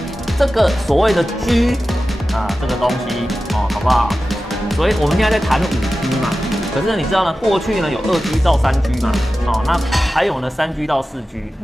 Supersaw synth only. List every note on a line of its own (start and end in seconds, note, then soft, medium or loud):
0.00 0.26 E3 medium
0.00 0.26 E4 medium
0.00 0.26 D5 medium
0.00 0.26 F5 medium
0.00 0.26 G#5 loud
0.28 0.40 A3 medium
0.28 0.40 E4 medium
0.28 0.40 B4 medium
0.28 0.40 C#5 medium
0.28 0.40 G#5 loud
0.59 0.69 A3 medium
0.59 0.69 E4 medium
0.59 0.69 B4 medium
0.59 0.69 C#5 medium
0.59 0.69 F#5 loud
0.99 1.26 A3 medium
0.99 1.26 E4 medium
0.99 1.26 B4 medium
0.99 1.26 C#5 medium
0.99 1.26 G#5 loud
1.29 1.57 A3 medium
1.29 1.57 E4 medium
1.29 1.57 B4 medium
1.29 1.57 C#5 medium
1.29 1.57 A5 medium
1.60 1.70 A3 medium
1.60 1.70 E4 medium
1.60 1.70 B4 medium
1.60 1.70 C#5 medium
1.60 1.70 B5 loud
1.89 2.01 B3 loud
1.89 2.01 F#4 medium
1.89 2.01 C#5 medium
1.89 2.01 D#5 medium
1.89 2.01 A#5 loud
2.20 2.30 B3 loud
2.20 2.30 F#4 medium
2.20 2.30 C#5 medium
2.20 2.30 D#5 medium
2.20 2.30 G#5 loud
2.60 2.87 B3 medium
2.60 2.87 F#4 medium
2.60 2.87 C#5 medium
2.60 2.87 D#5 medium
2.60 2.87 A#5 loud
2.90 3.48 B3 medium
2.90 3.48 F#4 medium
2.90 3.48 C#5 medium
2.90 3.48 D#5 medium
2.90 3.48 G#5 loud
3.50 3.62 G#3 medium
3.50 3.62 D#4 medium
3.50 3.62 C5 medium
3.50 3.62 F#5 medium
3.50 3.62 A#5 loud
3.81 3.91 G#3 medium
3.81 3.91 D#4 medium
3.81 3.91 C5 medium
3.81 3.91 F#5 medium
3.81 3.91 G#5 loud
4.21 4.48 G#3 medium
4.21 4.48 D#4 medium
4.21 4.48 C5 medium
4.21 4.48 F#5 medium
4.21 4.48 A#5 loud
4.51 5.09 G#3 medium
4.51 5.09 D#4 medium
4.51 5.09 C5 medium
4.51 5.09 F#5 medium
4.51 5.09 G#5 loud
5.11 5.23 E3 loud
5.11 5.23 E4 medium
5.11 5.23 D5 medium
5.11 5.23 F5 medium
5.11 5.23 G#5 loud
5.42 5.53 E3 medium
5.42 5.53 E4 medium
5.42 5.53 D5 medium
5.42 5.53 F5 medium
5.42 5.53 G#5 loud
5.83 6.10 E3 medium
5.83 6.10 E4 medium
5.83 6.10 D5 medium
5.83 6.10 F5 medium
5.83 6.10 G#5 loud
6.12 6.70 E3 medium
6.12 6.70 E4 medium
6.12 6.70 D5 medium
6.12 6.70 F5 medium
6.12 6.70 G#5 loud
6.72 6.84 A3 medium
6.72 6.84 E4 medium
6.72 6.84 B4 medium
6.72 6.84 C#5 medium
6.72 6.84 G#5 loud
7.03 7.14 A3 medium
7.03 7.14 E4 medium
7.03 7.14 B4 medium
7.03 7.14 C#5 medium
7.03 7.14 F#5 loud
7.44 7.71 A3 medium
7.44 7.71 E4 medium
7.44 7.71 B4 medium
7.44 7.71 C#5 medium
7.44 7.71 G#5 loud
7.73 8.01 A3 medium
7.73 8.01 E4 medium
7.73 8.01 B4 medium
7.73 8.01 C#5 medium
7.73 8.01 A5 medium
8.04 8.14 A3 loud
8.04 8.14 E4 medium
8.04 8.14 B4 medium
8.04 8.14 C#5 medium
8.04 8.14 B5 loud
8.33 8.45 B3 loud
8.33 8.45 F#4 medium
8.33 8.45 C#5 medium
8.33 8.45 D#5 medium
8.33 8.45 A#5 loud
8.65 8.75 B3 loud
8.65 8.75 F#4 medium
8.65 8.75 C#5 medium
8.65 8.75 D#5 medium
8.65 8.75 G#5 loud
9.05 9.32 B3 loud
9.05 9.32 F#4 medium
9.05 9.32 C#5 medium
9.05 9.32 D#5 medium
9.05 9.32 A#5 loud
9.34 9.92 B3 medium
9.34 9.92 F#4 medium
9.34 9.92 C#5 medium
9.34 9.92 D#5 medium
9.34 9.92 G#5 loud
9.94 10.06 G#3 medium
9.94 10.06 D#4 medium
9.94 10.06 C5 medium
9.94 10.06 F#5 medium
9.94 10.06 A#5 loud